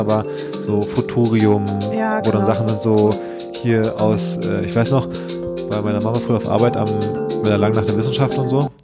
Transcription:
Already playing: G4
0.09 D4, maracas
0.24 A4
0.38 D#4, maracas
0.53 G3, maracas
0.67 A4
0.81 maracas
0.96 G4, maracas
1.11 G4
1.25 maracas
1.39 C4 G5, maracas
1.67 F5, maracas
1.81 C5, maracas
1.97 G5
2.11 D5
2.24 A#3, maracas
2.53 D5, maracas
2.68 A#4, maracas
2.83 A#4
2.97 maracas
3.11 F4 F5, maracas
3.39 maracas
3.54 A#4, maracas
3.69 F5
3.84 C5, maracas
3.98 F3, maracas
4.13 G4
4.42 F4, maracas
4.57 F4
4.71 maracas
4.85 C4 C5, maracas
5.14 A#4, maracas
5.29 F4, maracas
5.43 C5
5.57 G4, maracas
5.72 A#3, maracas
5.85 A#3 C5
6.00 maracas
6.14 A#4, maracas
6.28 A#4
6.44 maracas
6.57 D3 A4 G5, maracas
6.72 D3
6.86 G4 A4, maracas
7.01 D4, maracas
7.15 A3 A4
7.29 D#4 F4, maracas
7.44 G3, maracas
7.58 G3 A4
7.73 A#4, maracas
7.86 G4 A4, maracas
8.01 G4
8.16 maracas
8.30 C4 D#5 G5, maracas
8.44 C4
8.59 F5 G5, maracas

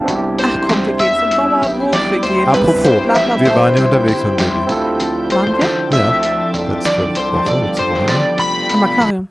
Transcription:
0.04 C2 C3 C4 D4 E4 G4 E5 G5 B5, kick, tambourine
0.08 G3 B3 E4 F#4 G4, closed hi-hat
0.16 G4
0.38 E4 G4 C5, closed hi-hat, tambourine
0.55 kick
0.69 C3 G3 E4 G4, snare, closed hi-hat, tambourine
0.99 E2 E5, kick, closed hi-hat, tambourine
1.30 G3 B3 E4 G4, closed hi-hat
1.61 B1 B3 E4 G4, kick, closed hi-hat, tambourine
1.92 B1 G3 B3 E4 G4 D5, snare, closed hi-hat, tambourine
2.23 D2 E4 G4 C5, closed hi-hat, tambourine
2.52 C2 C3 G3 B3 C4 D4 E4 B4, kick, closed hi-hat, tambourine
2.56 G4
2.84 G4 C5, closed hi-hat, tambourine
3.00 B1
3.14 G3 B3 E4 G4 E5, snare, closed hi-hat, tambourine
3.45 B1 E4 C5, kick, closed hi-hat, tambourine
3.77 C2 G3 E4 G4, closed hi-hat, tambourine
4.07 G1 E4 G4, kick, closed hi-hat, tambourine
4.38 B1 G3 E4 G4, snare, closed hi-hat, tambourine
4.67 D2 F3 C4 E4 F4 A4 D5 A5, kick, closed hi-hat, tambourine
4.71 C4 D4 A4
4.99 D3 F3 C4 D4 A4, closed hi-hat, tambourine
5.30 D4 A4 C5, closed hi-hat
5.34 C4
5.47 kick
5.61 D3 F3 C4 D4 A4, snare, closed hi-hat, tambourine
5.92 D2 C4 D4 A4 E5, kick, closed hi-hat, tambourine
6.23 F3 C4 D4 A4, closed hi-hat
6.53 F2 C4 D4 A4, kick, closed hi-hat, tambourine
6.84 C2 D3 F3 C4 D4 A4 D5, snare, closed hi-hat, tambourine
7.15 C2 C4 D4 A4 C5, closed hi-hat, tambourine
7.44 G1 G2 D3 F3 G3 B3 D4 F4 D5 G5 B5, kick, closed hi-hat, tambourine
7.48 G4 A4
7.76 F3 F4 G4 C5, closed hi-hat
7.93 G1, snare
8.07 G2 D3 F3 B3 F4 G4 D5, snare, closed hi-hat, tambourine
8.37 F1 F3 B3 F4 G4 B5, kick, closed hi-hat, tambourine
8.68 F1 F3 B3 F4 G4, closed hi-hat, tambourine
9.00 G1 F3 B3 F4 G4, kick, closed hi-hat, tambourine

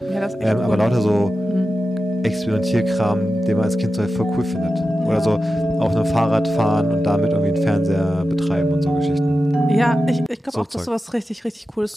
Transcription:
Already playing: C#3 F#4
0.00 C#5
0.11 G#4 E5
0.28 F#4
0.44 F#3 B3 A4 D#5
0.52 F#3 B3 A4 D#5
0.59 F#3 B3 A4 D#5
0.67 F#3 B3 A4 D#5
0.74 F#3 B3 A4 D#5
0.82 F#3 A4 D#5
0.87 B3 A4 D#5
0.94 F#3 B3 A4 D#5
1.03 F#3 B3 A4 D#5
1.11 F#3 B3 A4 D#5
1.19 F#3 B3 A4 D#5
1.27 F#3 B3 A4 D#5
1.34 F#3 B3 A4 D#5
1.42 F#3 B3 A4 D#5
1.49 F#3 B3 A4 D#5
1.57 F#3 A4 D#5
1.61 B3 D#5
1.66 F#3 B3 A4
1.71 A4 D#5
1.76 F#3 B3 D#5
1.82 F#3 A4 D#5
1.86 B3 A4
1.91 F#3 B3 D#5
1.97 F#3 A4 D#5
2.03 B3 A4 D#5
2.10 F#3 B3 A4 D#5
2.18 F#3 B3 A4 D#5
2.26 F#3 B3 A4 D#5
2.33 F#3 B3 A4 D#5
2.41 F#3 B3 A4 D#5
2.51 F#3 B3 A4 C#5
2.59 F#3 B3 A4 C#5
2.66 F#3 B3 A4 C#5
2.73 F#3 B3 A4 C#5
2.80 B3 A4 C#5
2.85 F#3 A4
2.89 B3 C#5
2.94 F#3 A4
2.98 B3 A4 C#5
3.04 F#3 B3 A4 C#5
3.12 F#3 B3 A4 C#5
3.20 F#3 B3 A4 C#5
3.28 F#3 B3 A4 C#5
3.35 F#3 B3 A4 C#5
3.42 B3 A4 C#5
3.47 F#3
3.53 F#3 B3 A4 B4
3.60 F#3 B3 A4
3.68 F#3 B3 A4
3.75 A4
3.79 F#3 B3 A4
3.88 F#3 B3 A4
3.96 F#3 B3 A4
4.04 F#3 B3 A4
4.11 B3 A4
4.16 F#3 A4
4.20 F#3 B3 F#5
4.25 A4
4.29 F#3 B3 A4
4.37 F#3 B3 A4
4.46 B3 A4
4.55 E3 D4 G#4 E5
4.62 E3 D4 G#4 E5
4.68 E3 D4 G#4 E5
4.75 E3 D4 E5
4.80 G#4 E5
4.87 E3 D4 G#4 E5
4.95 E3 D4 G#4 E5
5.02 E3 D4 G#4 E5
5.11 E3 D4 G#4 E5
5.18 E3 D4 G#4 E5
5.25 E3 D4 G#4 E5
5.33 E3 D4 G#4 E5
5.42 E3 D4 G#4 E5
5.49 D4 G#4 E5
5.55 E3 C#4 A4 E5
5.62 E3 C#4 A4 E5
5.70 E3 C#4 A4 E5
5.77 C#4 A4 E5
5.82 E3 C#4 A4 E5
5.90 E3 C#4 A4 E5
5.97 A4 E5
6.01 E3 C#4 A4 E5
6.10 E3 C#4 A4 E5
6.17 E3 C#4 A4 E5
6.24 C#4 A4 E5
6.30 E3 C#4 A4 E5
6.39 E3 C#4 A4 E5
6.46 C#4 A4 E5
6.54 E3 C#4 A4 D5
6.62 E3 C#4 A4 D5
6.69 E3 C#4 A4 D5
6.77 C#4 A4 D5
6.83 E3 C#4 A4 D5
6.90 E3 C#4 A4 D5
6.98 E3 C#4 A4 D5
7.05 A4 D5
7.09 E3 C#4 D5
7.16 E3 C#4 A4 D5
7.24 C#4 A4 D5
7.28 E3 A4
7.34 C#4 D5
7.38 E3 C#4 A4 D5
7.45 A4
7.54 E3 C#4 A4 C#5
7.62 E3 C#4 A4
7.69 C#4 A4
7.73 E3 C#4 A4
7.82 E3 C#4 A4
7.90 E3 C#4 A4
7.99 E3 C#4 A4
8.07 E3 C#4 A4
8.13 C#4 A4
8.20 E3 C#4 A4
8.28 E3 C#4 A4
8.35 E3 C#4 A4
8.42 C#4 A4
8.46 E3
8.54 D3 C#4 A4 D5
8.61 D3 C#4 A4
8.68 C#4 A4
8.72 D3 A4
8.79 D3 C#4 A4
8.86 C#4 A4 F#5
8.92 D3 C#4 A4
9.01 D3 A4
9.05 C#4 A4
9.11 D3 C#4
9.15 A4
9.19 D3 C#4 A4
9.28 D3 C#4 A4
9.35 D3 C#4 A4
9.42 A4
9.46 D3 C#4
9.54 E3 B3 G#4 F#5
9.62 E3 B3 G#4
9.68 E3 B3 G#4
9.76 E3 B3 G#4
9.83 E3 G#4 E5
9.88 B3 G#4
9.95 E3 B3 G#4
10.03 E3 B3 G#4
10.11 E3 B3 G#4
10.19 E3 B3 G#4

